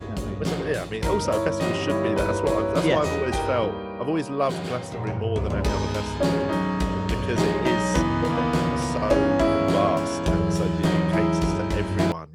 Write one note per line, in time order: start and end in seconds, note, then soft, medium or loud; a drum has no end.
0.00 0.99 G#3 soft
0.00 1.00 A#3 soft
0.00 0.71 E4 medium
0.00 1.05 F#4 medium
0.00 0.70 C#5 medium
0.00 1.05 D#5 medium
0.17 0.99 A#1 medium
0.17 kick medium
0.17 closed hi-hat medium
0.45 snare medium
0.45 closed hi-hat medium
0.74 closed hi-hat medium
1.02 1.43 G1 medium
1.02 1.31 D#4 medium
1.02 1.32 A#4 medium
1.02 kick loud
1.02 closed hi-hat medium
1.30 1.59 E4 medium
1.30 1.58 C#5 medium
1.30 closed hi-hat medium
1.46 1.87 G1 medium
1.60 1.88 G4 medium
1.60 1.90 D#5 medium
1.60 snare medium
1.60 closed hi-hat medium
1.88 2.30 G1 medium
1.88 2.28 G3 soft
1.88 2.28 A#3 soft
1.88 2.17 D#4 medium
1.88 2.17 E4 medium
1.88 2.19 C#5 medium
1.88 closed hi-hat medium
2.16 2.45 D#4 medium
2.16 2.47 B4 medium
2.16 kick medium
2.16 closed hi-hat medium
2.46 3.01 A#1 medium
2.46 3.01 E4 medium
2.46 3.06 C#5 medium
2.46 kick medium
2.46 closed hi-hat medium
2.75 snare medium
2.75 closed hi-hat medium
3.04 3.32 E1 medium
3.04 3.32 G4 medium
3.04 3.34 D#5 medium
3.04 snare soft
3.04 closed hi-hat medium
3.32 4.45 A#4 medium
3.32 4.44 G5 medium
3.32 kick medium
3.32 crash medium
3.62 4.01 G3 soft
3.62 4.01 A#3 soft
3.62 4.01 D#4 medium
4.49 snare soft
4.63 snare soft
4.92 high tom medium
5.07 mid tom medium
5.36 floor tom medium
5.50 floor tom medium
5.63 6.18 G#1 loud
5.63 6.21 G#3 medium
5.63 7.91 B3 medium
5.63 6.48 D#4 medium
5.63 kick loud
5.63 crash loud
5.94 ride medium
6.20 6.91 G#1 loud
6.20 6.49 G#3 medium
6.20 6.51 C#4 medium
6.20 snare medium
6.20 ride medium
6.49 7.34 F#3 medium
6.49 7.33 D#4 medium
6.49 ride medium
6.80 kick loud
6.80 ride medium
7.09 7.63 B1 medium
7.09 kick loud
7.09 ride medium
7.36 7.65 G#3 medium
7.36 7.64 D#4 medium
7.36 snare loud
7.36 ride medium
7.65 7.93 B1 medium
7.65 7.94 F#3 medium
7.65 7.95 D#4 loud
7.65 ride medium
7.94 8.49 C#2 loud
7.94 8.23 E3 medium
7.94 8.21 B3 loud
7.94 8.34 D#4 medium
7.94 kick loud
7.94 ride medium
8.23 8.31 D#3 medium
8.23 8.31 B3 loud
8.23 ride medium
8.30 8.37 A#3 medium
8.38 9.07 D#3 medium
8.38 9.09 B3 loud
8.53 9.22 C#2 loud
8.53 snare medium
8.53 ride medium
8.82 ride medium
9.10 9.38 E3 medium
9.10 9.37 B3 soft
9.10 9.40 C#4 loud
9.10 9.37 D#4 medium
9.10 kick medium
9.10 ride medium
9.39 10.22 G#1 medium
9.39 9.94 G#3 medium
9.39 9.93 E4 loud
9.39 kick loud
9.39 ride medium
9.68 snare loud
9.68 ride medium
9.97 ride medium
10.25 10.80 E2 loud
10.25 10.83 F#3 medium
10.25 11.12 G#3 medium
10.25 11.11 E4 medium
10.25 kick loud
10.25 ride medium
10.55 ride medium
10.83 11.52 E2 loud
10.83 11.11 F#3 medium
10.83 11.10 D#4 medium
10.83 snare medium
10.83 ride medium
11.13 11.96 G#3 medium
11.13 11.97 E4 medium
11.13 ride medium
11.41 kick loud
11.41 ride medium
11.70 12.12 F#2 medium
11.70 kick loud
11.70 ride medium
11.99 12.12 G#3 medium
11.99 12.12 E4 medium
11.99 snare medium
11.99 ride medium